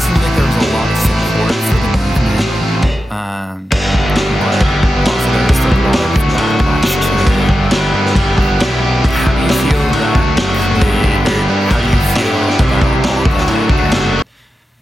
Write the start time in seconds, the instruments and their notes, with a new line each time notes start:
Already playing: picked electric bass B1, overdriven electric guitar D3 A3 C4 F#4, tonewheel organ A4 D5 F#5 C6
0.16 picked electric bass A1, overdriven electric guitar A2 E3 A3 C4 E4, tonewheel organ E5 G5, kick, open hi-hat
0.38 picked electric bass A1, overdriven electric guitar A2 E3 A3 C4 E4, kick
0.60 picked electric bass D2, overdriven electric guitar A2 E3 A3 C4 E4, snare, open hi-hat
0.83 picked electric bass A1, overdriven electric guitar A2 E3 A3 C4 E4
1.05 picked electric bass A1, overdriven electric guitar A2 E3 A3 C4 E4, kick, open hi-hat
1.17 snare
1.26 picked electric bass A1, overdriven electric guitar A2 E3 A3 C4 E4
1.49 overdriven electric guitar A2 E3 A3 C4 E4, picked electric bass A2, snare, open hi-hat
1.72 picked electric bass E1, overdriven electric guitar A2 E3 A3 C4 E4, kick
1.94 picked electric bass F1, overdriven electric guitar F2 C3 F3 A3 C4 F4, tonewheel organ F5, kick, open hi-hat
2.16 picked electric bass F1, overdriven electric guitar F2 C3 F3 A3 C4 F4, kick
2.38 picked electric bass A1, overdriven electric guitar F2 C3 F3 A3 C4 F4, snare, open hi-hat
2.61 picked electric bass A1, overdriven electric guitar F2 C3 F3 A3 C4 F4
2.82 kick, crash
3.71 picked electric bass G1, overdriven electric guitar G2 D3 G3 B3 D4 G4, kick, crash
3.94 picked electric bass G1, overdriven electric guitar D3 G3 B3 D4 G4, kick
4.16 picked electric bass G1, overdriven electric guitar G3 B3 D4 G4, snare, crash
4.38 picked electric bass G2, overdriven electric guitar G2 D3 G3 B3 D4 G4
4.51 snare
4.60 picked electric bass G1, overdriven electric guitar G3 B3 E4 G4, kick, crash
4.83 picked electric bass G1, overdriven electric guitar B3 E4 G4, kick
5.05 picked electric bass B1, overdriven electric guitar G3 B3 E4 G4, snare, crash
5.27 overdriven electric guitar B3 E4 G4
5.49 picked electric bass C2, overdriven electric guitar C3 E3 G3 E4 G4, kick, crash
5.71 picked electric bass C2, overdriven electric guitar E3 G3 E4 G4, kick
5.93 picked electric bass E2, overdriven electric guitar E3 G3 E4 G4, snare, crash
6.15 picked electric bass D2, overdriven electric guitar D3 F#3 A3 D4 F#4, kick
6.28 snare
6.37 picked electric bass A2, overdriven electric guitar F#3 A3 D4 F#4, crash
6.59 picked electric bass D2, overdriven electric guitar A3 D4 F#4, kick
6.81 picked electric bass F#1, overdriven electric guitar D3 F#3 A3 D4 F#4, snare, crash
7.03 overdriven electric guitar A3 D4 F#4
7.17 snare
7.25 picked electric bass G1, overdriven electric guitar G2 D3 G3 B3 D4 G4, kick, crash
7.48 picked electric bass G1, overdriven electric guitar D3 G3 B3 D4 G4, kick
7.70 picked electric bass G1, overdriven electric guitar G3 B3 D4 G4, snare, crash
7.92 picked electric bass G2, overdriven electric guitar G2 D3 G3 B3 D4 G4
8.06 snare
8.15 picked electric bass G1, overdriven electric guitar G3 B3 E4 G4, kick, crash
8.37 picked electric bass G1, overdriven electric guitar B3 E4 G4, kick
8.59 picked electric bass B1, overdriven electric guitar G3 B3 E4 G4, snare, crash
8.81 overdriven electric guitar B3 E4 G4
9.04 picked electric bass C2, overdriven electric guitar C3 E3 G3 E4 G4, kick, crash
9.26 picked electric bass C2, overdriven electric guitar E3 G3 E4 G4, kick
9.47 picked electric bass C2, overdriven electric guitar E3 G3 E4 G4, snare, crash
9.69 picked electric bass D2, overdriven electric guitar D3 F#3 A3 D4 F#4, kick
9.91 picked electric bass A2, overdriven electric guitar F#3 A3 D4 F#4, crash
10.13 picked electric bass D2, overdriven electric guitar A3 D4 F#4, kick
10.36 picked electric bass F#1, overdriven electric guitar D3 F#3 A3 D4 F#4, snare, crash
10.59 overdriven electric guitar A3 D4 F#4
10.80 picked electric bass G1, overdriven electric guitar G2 D3 G3 B3 D4 G4, tonewheel organ G4 B4 D5 B5, kick, crash
11.03 picked electric bass G1, overdriven electric guitar D3 G3 B3 D4 G4, kick
11.26 picked electric bass G1, overdriven electric guitar G3 B3 D4 G4, snare, crash
11.48 picked electric bass G2, overdriven electric guitar G2 D3 G3 B3 D4 G4
11.70 picked electric bass G1, overdriven electric guitar G3 B3 E4 G4, tonewheel organ G4 B4 E5, kick, crash
11.93 picked electric bass G1, overdriven electric guitar B3 E4 G4, kick
12.15 picked electric bass G2, overdriven electric guitar G3 B3 E4 G4, snare, crash
12.37 overdriven electric guitar B3 E4 G4
12.50 snare
12.59 picked electric bass C2, overdriven electric guitar C3 E3 G3 E4 G4, tonewheel organ G4 C5 C6, kick, crash
12.81 picked electric bass C2, overdriven electric guitar E3 G3 E4 G4, kick
13.03 picked electric bass C2, overdriven electric guitar E3 G3 E4 G4, snare, crash
13.25 picked electric bass D2, overdriven electric guitar D3 F#3 A3 D4 F#4, tonewheel organ F#4 A4 D5 A5, kick
13.38 snare
13.47 picked electric bass A2, overdriven electric guitar F#3 A3 D4 F#4, crash
13.69 picked electric bass D2, overdriven electric guitar A3 D4 F#4, kick
13.92 picked electric bass F#1, overdriven electric guitar D3 F#3 A3 D4 F#4, snare, crash
14.13 overdriven electric guitar A3 D4 F#4